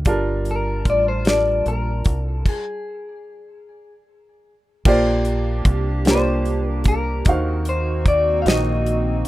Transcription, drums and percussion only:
0.05 kick, closed hi-hat
0.45 closed hi-hat
0.85 kick, closed hi-hat
1.25 snare, closed hi-hat
1.66 closed hi-hat
2.04 kick, closed hi-hat
2.46 kick, crash
4.85 kick, crash
5.25 closed hi-hat
5.65 kick, closed hi-hat
6.05 snare, closed hi-hat
6.45 closed hi-hat
6.84 kick, closed hi-hat
7.25 kick, closed hi-hat
7.65 closed hi-hat
8.06 kick, closed hi-hat
8.46 snare, closed hi-hat
8.86 closed hi-hat

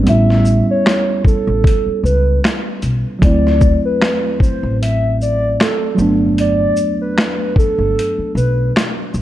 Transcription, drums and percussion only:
0.07 closed hi-hat
0.30 snare
0.45 shaker
0.86 finger snap, snare, closed hi-hat
1.25 kick, shaker
1.64 kick, closed hi-hat
2.06 shaker
2.44 finger snap, snare, closed hi-hat
2.82 closed hi-hat, shaker
3.22 kick, closed hi-hat
3.47 snare
3.61 kick, shaker
4.02 finger snap, snare, closed hi-hat
4.40 kick, shaker
4.83 closed hi-hat
5.21 shaker
5.60 finger snap, snare, closed hi-hat
5.98 shaker
6.38 closed hi-hat
6.77 shaker
7.18 finger snap, snare, closed hi-hat
7.56 kick, shaker
7.99 closed hi-hat
8.37 shaker
8.76 finger snap, snare, closed hi-hat
9.14 shaker

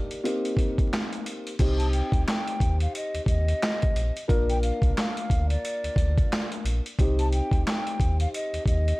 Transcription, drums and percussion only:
0.11 closed hi-hat
0.25 closed hi-hat
0.45 closed hi-hat
0.57 kick, closed hi-hat
0.78 kick, closed hi-hat
0.93 snare, clap, closed hi-hat
1.13 closed hi-hat
1.26 closed hi-hat
1.47 closed hi-hat
1.59 kick, closed hi-hat, crash
1.80 closed hi-hat
1.93 closed hi-hat
2.12 kick, closed hi-hat
2.28 snare, clap, closed hi-hat
2.47 closed hi-hat
2.60 kick, closed hi-hat
2.80 closed hi-hat
2.95 closed hi-hat
3.15 closed hi-hat
3.26 kick, closed hi-hat
3.48 closed hi-hat
3.62 snare, clap, closed hi-hat
3.82 kick, closed hi-hat
3.96 closed hi-hat
4.17 closed hi-hat
4.29 kick, closed hi-hat
4.50 closed hi-hat
4.63 closed hi-hat
4.82 kick, closed hi-hat
4.97 snare, clap, closed hi-hat
5.17 closed hi-hat
5.30 kick, closed hi-hat
5.50 closed hi-hat
5.65 closed hi-hat
5.84 closed hi-hat
5.96 kick, closed hi-hat
6.18 kick, closed hi-hat
6.32 snare, clap, closed hi-hat
6.52 closed hi-hat
6.66 closed hi-hat
6.86 closed hi-hat
6.99 kick, closed hi-hat
7.19 closed hi-hat
7.32 closed hi-hat
7.51 kick, closed hi-hat
7.67 snare, clap, closed hi-hat
7.87 closed hi-hat
8.00 kick, closed hi-hat
8.20 closed hi-hat
8.34 closed hi-hat
8.54 closed hi-hat
8.66 kick, closed hi-hat
8.88 closed hi-hat

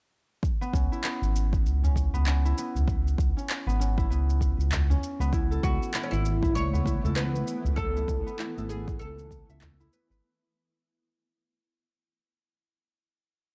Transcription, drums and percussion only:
0.43 kick, shaker
0.62 shaker
0.74 kick, shaker
0.93 shaker
1.04 clap, shaker
1.23 shaker
1.36 shaker
1.53 kick, shaker
1.66 shaker
1.83 udu, shaker
1.96 kick, shaker
2.13 udu, shaker
2.26 clap, shaker
2.46 shaker
2.58 shaker
2.75 udu, shaker
2.88 kick, shaker
3.08 shaker
3.18 kick, shaker
3.38 shaker
3.50 clap, shaker
3.69 shaker
3.81 shaker
3.98 kick, shaker
4.12 shaker
4.30 shaker
4.41 kick, shaker
4.60 shaker
4.71 clap, udu, shaker
4.90 udu, shaker
5.03 shaker
5.21 shaker
5.33 kick, shaker
5.52 shaker
5.63 kick, shaker
5.83 shaker
5.94 clap, shaker
6.13 shaker
6.25 shaker
6.43 kick, shaker
6.57 shaker
6.73 udu, shaker
6.86 kick, shaker
7.04 udu, shaker
7.16 clap, shaker
7.36 shaker
7.48 shaker
7.66 udu, shaker
7.77 kick, shaker
7.97 shaker
8.08 kick, shaker
8.28 shaker
8.39 clap, shaker
8.58 shaker
8.70 shaker
8.88 kick, shaker
9.01 shaker
9.19 shaker
9.31 kick, shaker
9.50 shaker
9.61 clap, udu, shaker
9.80 udu, shaker
9.93 shaker
10.12 shaker

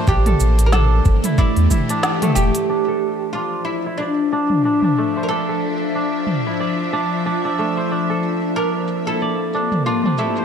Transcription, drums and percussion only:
0.07 kick, cabasa
0.26 mid tom, open hi-hat
0.40 cabasa
0.59 open hi-hat, cabasa
0.72 snare, mid tom, cabasa
1.05 kick, cabasa
1.24 mid tom, open hi-hat, cabasa
1.38 kick, cabasa
1.56 open hi-hat
1.71 kick, mid tom, cabasa
1.89 open hi-hat, cabasa
2.03 snare, cabasa
2.22 mid tom, open hi-hat
2.36 cabasa
2.55 open hi-hat, cabasa
3.01 cabasa
3.20 cabasa
3.34 cabasa
3.85 cabasa
4.31 cabasa
4.50 mid tom, cabasa
4.64 cabasa
4.82 mid tom
4.96 cabasa
5.15 cabasa
5.62 cabasa
5.80 cabasa
5.94 cabasa
6.27 mid tom, cabasa
6.45 cabasa
6.60 cabasa
6.92 cabasa
7.11 cabasa
7.25 cabasa
7.58 cabasa
7.77 cabasa
7.90 cabasa
8.23 cabasa
8.42 cabasa
8.55 cabasa
8.88 cabasa
9.07 cabasa
9.20 cabasa
9.53 cabasa
9.72 mid tom, cabasa
9.86 cabasa
10.04 mid tom
10.18 cabasa
10.36 cabasa

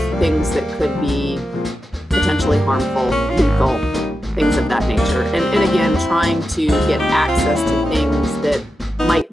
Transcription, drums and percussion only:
0.22 brush sweep, kick, snare
0.51 kick, snare, hi-hat pedal
0.68 snare
0.79 brush sweep, kick, snare
1.08 kick, snare, hi-hat pedal
1.36 brush sweep, kick, snare
1.64 kick, snare, hi-hat pedal
1.82 snare
1.93 brush sweep, kick, snare
2.11 kick, crash
2.22 hi-hat pedal
2.39 kick, snare
2.50 brush sweep, kick, snare
2.79 kick, snare, hi-hat pedal
2.97 snare
3.08 brush sweep, kick, snare
3.37 kick, snare, hi-hat pedal
3.65 brush sweep, kick, snare
3.83 kick
3.94 kick, snare, hi-hat pedal
4.23 brush sweep, kick, snare
4.51 kick, snare, hi-hat pedal
4.69 snare
4.80 brush sweep, kick, snare
4.97 kick, crash
5.08 hi-hat pedal
5.25 snare
5.37 brush sweep, kick, snare
5.54 snare
5.65 kick, snare, hi-hat pedal
5.82 snare
5.94 brush sweep, kick, snare
6.22 kick, snare, hi-hat pedal
6.32 snare
6.40 snare
6.42 snare
6.51 brush sweep, kick, snare
6.69 kick, crash
6.80 hi-hat pedal
7.08 brush sweep, kick, snare
7.37 kick, snare, hi-hat pedal
7.55 snare
7.66 brush sweep, kick, snare
7.94 kick, snare, hi-hat pedal
8.12 snare
8.23 brush sweep, kick, snare
8.32 snare
8.42 snare
8.51 kick, snare, hi-hat pedal
8.80 brush sweep, kick, snare
9.08 kick, snare, hi-hat pedal

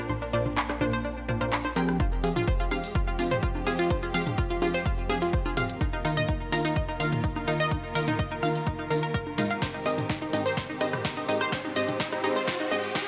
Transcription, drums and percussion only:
0.10 high conga
0.46 mid tom, high conga
0.57 clap
0.69 cross-stick, clap
0.81 mid tom, high conga
1.29 mid tom, high conga
1.53 clap
1.65 high conga
1.89 cross-stick
2.00 kick, closed hi-hat, high conga
2.24 open hi-hat
2.36 closed hi-hat, mid tom, high conga
2.48 kick, closed hi-hat
2.71 open hi-hat, high conga
2.84 open hi-hat
2.95 kick, closed hi-hat
3.19 open hi-hat, high conga
3.31 closed hi-hat, mid tom
3.43 kick, closed hi-hat
3.55 high conga
3.67 open hi-hat
3.79 closed hi-hat
3.90 kick, closed hi-hat, high conga
4.14 open hi-hat
4.27 closed hi-hat, mid tom, high conga
4.38 kick, closed hi-hat
4.62 open hi-hat, high conga
4.74 open hi-hat
4.86 kick, closed hi-hat
5.09 open hi-hat, high conga
5.22 closed hi-hat
5.33 kick, closed hi-hat
5.46 high conga
5.57 open hi-hat, mid tom
5.70 closed hi-hat
5.81 kick, closed hi-hat, high conga
6.05 open hi-hat
6.17 closed hi-hat, mid tom, high conga
6.29 kick, closed hi-hat
6.52 open hi-hat, high conga
6.65 open hi-hat
6.76 kick, closed hi-hat
7.00 open hi-hat, high conga
7.12 closed hi-hat, mid tom
7.24 kick, closed hi-hat
7.36 high conga
7.48 open hi-hat
7.60 closed hi-hat
7.71 kick, closed hi-hat, high conga
7.95 open hi-hat
8.08 closed hi-hat, mid tom, high conga
8.19 kick, closed hi-hat
8.43 open hi-hat, high conga
8.55 open hi-hat
8.67 kick, closed hi-hat
8.90 open hi-hat, high conga
9.03 closed hi-hat
9.14 kick, closed hi-hat
9.27 high conga
9.38 open hi-hat, mid tom
9.51 closed hi-hat
9.62 kick, snare, closed hi-hat, high conga, shaker
9.86 open hi-hat, shaker
9.98 closed hi-hat, mid tom, high conga, shaker
10.10 kick, snare, closed hi-hat, shaker
10.33 open hi-hat, high conga, shaker
10.46 open hi-hat, shaker
10.57 kick, snare, closed hi-hat, shaker
10.81 cross-stick, open hi-hat, high conga, shaker
10.93 cross-stick, closed hi-hat, mid tom, shaker
11.05 kick, snare, closed hi-hat, shaker
11.17 high conga
11.29 open hi-hat, shaker
11.41 cross-stick, closed hi-hat, shaker
11.52 kick, snare, closed hi-hat, high conga, shaker
11.76 open hi-hat, shaker
11.89 closed hi-hat, mid tom, high conga, shaker
12.00 kick, snare, closed hi-hat, shaker
12.12 cross-stick
12.24 open hi-hat, high conga, shaker
12.36 open hi-hat, shaker
12.48 kick, snare, closed hi-hat, shaker
12.71 open hi-hat, high conga, shaker
12.84 closed hi-hat, shaker
12.95 kick, snare, closed hi-hat, shaker

